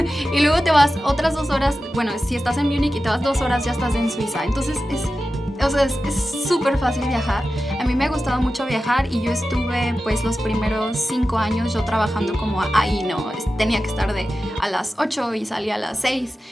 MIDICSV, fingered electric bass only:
0, 0, Header, 1, 2, 480
1, 0, Start_track
1, 0, Key_signature, -2, "major"
1, 0, Tempo, 564972
1, 929, Time_signature, 4, 2, 24, 8
1, 5248, Tempo, 560224
1, 12485, End_track
2, 0, Start_track
2, 0, Title_t, "Fingered electric bass"
2, 0, Program_c, 0, 33
2, 0, Note_on_c, 0, 41, 95
2, 170, Note_off_c, 0, 41, 0
2, 202, Note_on_c, 0, 41, 93
2, 809, Note_off_c, 0, 41, 0
2, 927, Note_on_c, 0, 34, 97
2, 1129, Note_off_c, 0, 34, 0
2, 1169, Note_on_c, 0, 34, 93
2, 1371, Note_off_c, 0, 34, 0
2, 1891, Note_on_c, 0, 41, 97
2, 2092, Note_off_c, 0, 41, 0
2, 2131, Note_on_c, 0, 41, 97
2, 2734, Note_off_c, 0, 41, 0
2, 2850, Note_on_c, 0, 38, 102
2, 3052, Note_off_c, 0, 38, 0
2, 3095, Note_on_c, 0, 38, 96
2, 3294, Note_off_c, 0, 38, 0
2, 3810, Note_on_c, 0, 33, 96
2, 4011, Note_off_c, 0, 33, 0
2, 4046, Note_on_c, 0, 33, 101
2, 4649, Note_off_c, 0, 33, 0
2, 4771, Note_on_c, 0, 31, 96
2, 4970, Note_off_c, 0, 31, 0
2, 4999, Note_on_c, 0, 31, 92
2, 5202, Note_off_c, 0, 31, 0
2, 5738, Note_on_c, 0, 38, 98
2, 5935, Note_off_c, 0, 38, 0
2, 5974, Note_on_c, 0, 38, 91
2, 6576, Note_off_c, 0, 38, 0
2, 6689, Note_on_c, 0, 34, 100
2, 6891, Note_off_c, 0, 34, 0
2, 6934, Note_on_c, 0, 34, 94
2, 7134, Note_off_c, 0, 34, 0
2, 7654, Note_on_c, 0, 41, 93
2, 7854, Note_off_c, 0, 41, 0
2, 7896, Note_on_c, 0, 41, 99
2, 8497, Note_off_c, 0, 41, 0
2, 8618, Note_on_c, 0, 34, 110
2, 8817, Note_off_c, 0, 34, 0
2, 8854, Note_on_c, 0, 34, 97
2, 9054, Note_off_c, 0, 34, 0
2, 9579, Note_on_c, 0, 41, 93
2, 9777, Note_off_c, 0, 41, 0
2, 9820, Note_on_c, 0, 41, 109
2, 10418, Note_off_c, 0, 41, 0
2, 10533, Note_on_c, 0, 38, 100
2, 10732, Note_off_c, 0, 38, 0
2, 10779, Note_on_c, 0, 38, 95
2, 10976, Note_off_c, 0, 38, 0
2, 11495, Note_on_c, 0, 33, 100
2, 11692, Note_off_c, 0, 33, 0
2, 11731, Note_on_c, 0, 33, 104
2, 12331, Note_off_c, 0, 33, 0
2, 12450, Note_on_c, 0, 31, 113
2, 12485, Note_off_c, 0, 31, 0
2, 12485, End_track
0, 0, End_of_file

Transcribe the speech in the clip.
y luego te vas otras dos horas, bueno, si estás en Múnich y te vas dos horas, ya estás en Suiza. Entonces es o sea, es súper fácil viajar. A mí me ha gustado mucho viajar y yo estuve pues los primeros cinco años yo trabajando como ahí, ¿no? Tenía que estar de a las 8 y salía a las 6.